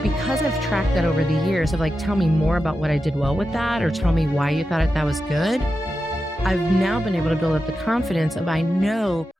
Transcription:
Already playing: F4
0.05 A#1 D#4 A#4 C#5 D#5, taiko
0.32 F5
0.58 C#5
0.84 C#4 C#5 F5, taiko
1.10 C#5
1.36 F5
1.63 C#2 C#3 G#3 F4 G#4 C#5 G#5, taiko
1.91 F5
2.17 G#5
2.43 F5, taiko
2.71 G#5
2.97 F5
3.23 F#2 A3 F#4 A4 F#5, taiko
3.50 F#2 F#5
3.75 F#2 F#5
4.02 F#2 C#4 C#5 F#5, taiko
4.27 F#2 F#5
4.54 F#2 F#5
4.80 D2 D4 F4 D5 F5, taiko
5.06 D2 F5
5.33 D2 F5
5.59 D2 A4 F5 A5, taiko
5.86 D2 F5
6.12 D2 F5
6.38 A#1 F4 C#5 F5, taiko
6.65 A#1 C#5
6.91 A#1 C#5
7.17 A#1 D#4 C#5 D#5
7.44 A#1 C#5
7.57 taiko
7.71 A#1 C#5
7.97 C#2 C#3 C#4 F4 C#5 F5
8.25 C#2 F5
8.53 C#2 F5
8.80 C#2 F5
9.06 C#2 F5

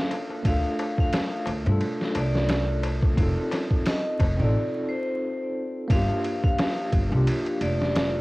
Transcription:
Already playing: A#3 D4 F4 A4 F5
0.11 ride, darbuka tek
0.30 darbuka tek
0.43 D2 A3 D4 F5, kick, ride, darbuka tek
0.48 F4 A4
0.79 ride, darbuka tek
0.98 F5, kick, darbuka tek
1.13 snare, ride, darbuka tek
1.46 D2, ride, darbuka tek
1.65 G2 A3 D4, ride, darbuka tek, darbuka dum
1.69 F4 A4
1.81 ride, darbuka tek
2.01 snare
2.15 C2 D5, ride, darbuka tek
2.35 snare, darbuka tek
2.49 snare, ride, darbuka tek
2.83 ride, darbuka tek
3.02 kick, darbuka tek
3.16 F1 C4 D#4, kick, ride, darbuka tek
3.20 F4 A4
3.51 snare, ride, darbuka tek
3.71 kick, darbuka tek
3.86 D#5, snare, open hi-hat, darbuka tek
4.20 F1, kick, ride, darbuka tek
4.37 A1 C4 D#4 D5, darbuka tek, darbuka dum
4.42 F4 A4
4.89 C5
5.88 G1 A#3 D4 F4 F5, kick, ride
5.93 F4 G4
6.24 ride
6.44 F5, kick
6.58 snare, ride
6.92 G1, kick, ride
7.10 C2 A#3 D4
7.14 F4 G4
7.27 ride
7.46 ride
7.61 F1 D5, ride
7.82 snare
7.95 snare, ride

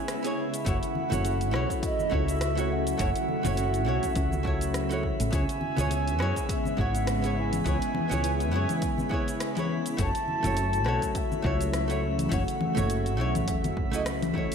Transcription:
Already playing: C#3 G#3 B3 E4 G#4 C#5 E5 G#5
0.08 cross-stick, closed hi-hat, shaker
0.23 B3 E4 G#4 C#5, closed hi-hat, shaker
0.54 closed hi-hat, shaker
0.65 F#1 F#3 A3 E4 F#4 C#5, kick, closed hi-hat, shaker
0.69 F#5
0.83 closed hi-hat, shaker
0.95 high conga
1.10 F#1 A3 E4 F#4 C#5, closed hi-hat, high conga, low conga, shaker
1.25 closed hi-hat, shaker
1.41 closed hi-hat, shaker
1.51 B1 A3 E4 F#4, cross-stick
1.55 C#5
1.70 kick, closed hi-hat, shaker
1.83 D#5, kick, closed hi-hat, shaker
1.99 high conga, shaker
2.10 C#2 A3 E4 F#4 C#5 E5, kick
2.28 closed hi-hat, shaker
2.41 cross-stick, closed hi-hat, shaker
2.55 A3 E4 F#4, closed hi-hat, shaker
2.59 C#5
2.72 F#5
2.87 closed hi-hat, shaker
2.97 F#1 A3 E4 F#4 C#5, kick, closed hi-hat, shaker
3.16 closed hi-hat, shaker
3.29 high conga
3.43 F#1 A3 E4 F#4 C#5, closed hi-hat, high conga, low conga, shaker
3.57 closed hi-hat, shaker
3.74 closed hi-hat, shaker
3.85 B1 A3 E4 F#4 C#5
4.03 kick, closed hi-hat, high conga, shaker
4.16 C#2, kick, closed hi-hat, shaker
4.32 high conga, shaker
4.43 A3 E4 F#4, kick
4.47 C#5
4.61 closed hi-hat, shaker
4.74 cross-stick, closed hi-hat, shaker
4.89 A3 E4 F#4 C#5, closed hi-hat, shaker
5.03 kick
5.20 A1, closed hi-hat, shaker
5.31 C#2 G#3 B3 E4 G#4 G#5, kick, closed hi-hat, shaker
5.35 C#5
5.49 closed hi-hat, shaker
5.61 high conga
5.76 C#2 B3 E4 G#4 C#5, closed hi-hat, high conga, low conga, shaker
5.91 closed hi-hat, shaker
6.08 closed hi-hat, shaker
6.19 F#2 B3 E4 G#4 C#5, cross-stick
6.36 kick, closed hi-hat, shaker
6.49 E5, kick, closed hi-hat, shaker
6.65 high conga, shaker
6.77 G#1 B3 E4 G#4 C#5 F#5, kick
6.95 closed hi-hat, shaker
7.07 cross-stick, closed hi-hat, shaker
7.22 B3 E4 G#4 C#5, closed hi-hat, shaker
7.38 G#5
7.53 closed hi-hat, low conga, shaker
7.64 C#2 B3 E4 G#4, kick, closed hi-hat, shaker
7.68 C#5
7.82 closed hi-hat, shaker
7.95 high conga, low conga
8.09 C#2 B3 E4 G#4, closed hi-hat, high conga, low conga, shaker
8.14 C#5
8.24 closed hi-hat, shaker
8.40 closed hi-hat, shaker
8.51 F#2 B3 E4 G#4
8.56 C#5
8.69 closed hi-hat, low conga, shaker
8.82 kick, closed hi-hat, shaker
8.98 high conga, shaker
9.09 B3 E4 G#4, kick
9.14 C#5
9.28 closed hi-hat, shaker
9.40 cross-stick, closed hi-hat, shaker
9.55 B3 E4 G#4 C#5, closed hi-hat, low conga, shaker
9.86 closed hi-hat, shaker
9.97 F#1 C#3 F#3 A3 E4 F#4, kick, closed hi-hat, shaker
10.01 C#5 A5
10.15 closed hi-hat, shaker
10.28 high conga
10.43 F#1 A3 E4 F#4, closed hi-hat, high conga, low conga, shaker
10.47 C#5
10.57 closed hi-hat, shaker
10.73 closed hi-hat, shaker
10.84 B1 A3 E4 F#4 C#5, cross-stick
11.02 kick, closed hi-hat, shaker
11.15 E5, kick, closed hi-hat, shaker
11.32 high conga, shaker
11.42 C#2 A3 E4 F#4 C#5, kick
11.61 closed hi-hat, shaker
11.73 cross-stick, closed hi-hat, shaker
11.88 A3 E4 F#4 C#5, closed hi-hat, shaker
12.19 closed hi-hat, low conga, shaker
12.29 F#1 A3 E4 F#4 E5 F#5, kick, closed hi-hat, shaker
12.33 C#5
12.48 closed hi-hat, shaker
12.61 high conga, low conga
12.75 F#1 A3 E4 F#4 C#5, closed hi-hat, high conga, low conga, shaker
12.90 closed hi-hat, shaker
13.06 closed hi-hat, shaker
13.17 B1 A3 E4 F#4
13.21 C#5
13.35 kick, closed hi-hat, high conga, low conga, shaker
13.48 E1, kick, closed hi-hat, shaker
13.64 closed hi-hat, high conga, shaker
13.77 F#1, kick
13.92 C#2 A3 E4 F#4 D#5, closed hi-hat, shaker
14.06 cross-stick, closed hi-hat, shaker
14.22 closed hi-hat, low conga, shaker
14.34 A3 E4 F#4 C#5, kick

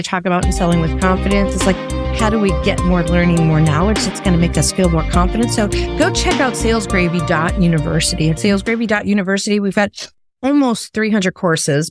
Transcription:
0.43 C2 D#3 G3 C4 G4 G5, kick, closed hi-hat
0.57 D#4
0.72 C2 D#4 C5, closed hi-hat
0.87 C2 C4
1.01 C2 G4, closed hi-hat
1.16 C2 D#4
1.31 G1 C5 C6, closed hi-hat
1.45 C2 C4
1.60 G1 C4 C5 C6, snare, closed hi-hat
1.75 D#4
1.90 C2 D#4 C5, closed hi-hat
2.04 C2 C4
2.19 C2 G4 D5 D6, closed hi-hat
2.34 D#4
2.48 C2 C5 C6, closed hi-hat
2.63 G1 C4
2.78 C2 C4 C5 D5 C6, kick, closed hi-hat
2.93 D#4
3.07 C2 D#4 C5, closed hi-hat
3.22 C2 C4
3.37 C2 G4 G5, closed hi-hat
3.51 C2 D#4
3.66 G1 C5, closed hi-hat
3.81 C2 C4
3.96 G1 C4, snare, closed hi-hat
4.10 D#4
4.25 C2 D#4 C5, closed hi-hat
4.40 C2 C4
4.54 C2 G4, closed hi-hat
4.69 D#4
4.84 C2 C5, closed hi-hat
4.99 G1 C4
5.13 A#1 D3 F3 A#3 F4 F5, kick, closed hi-hat
5.28 D4
5.43 A#1 D4 A#4, closed hi-hat
5.57 A#1 A#3
5.72 A#1 F4, closed hi-hat
5.87 A#1 D4
6.01 A#2 A#4 A#5, closed hi-hat
6.16 A#1 A#3
6.30 A#2 A#3 A#4 A#5, snare, closed hi-hat
6.46 D4
6.60 A#1 D4 A#4, closed hi-hat
6.75 A#1 A#3
6.89 A#1 F4 D5 D6, closed hi-hat
7.05 D4
7.19 A#1 A#4 D5 D6, closed hi-hat
7.34 A#2 A#3
7.48 A#1 A#3, kick, closed hi-hat
7.63 D4
7.78 A#1 D4 A#4, closed hi-hat
7.93 A#1 A#3
8.07 A#1 F4, closed hi-hat
8.22 A#1 D4
8.37 A#2 A#4, closed hi-hat
8.51 A#1 A#3
8.66 A#2 A#3, snare, closed hi-hat
8.81 D4
8.96 A#1 A#3 D4, closed hi-hat
9.10 A#1 A#3
9.25 A#1 A#3 F4, closed hi-hat
9.40 A#3
9.54 G#1 D4 A#4, closed hi-hat
9.69 A#1 A#3

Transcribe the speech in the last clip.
talk about in selling with confidence. It's like, how do we get more learning, more knowledge that's going to make us feel more confident? So go check out salesgravy.university. At salesgravy.university, we've got almost 300 courses,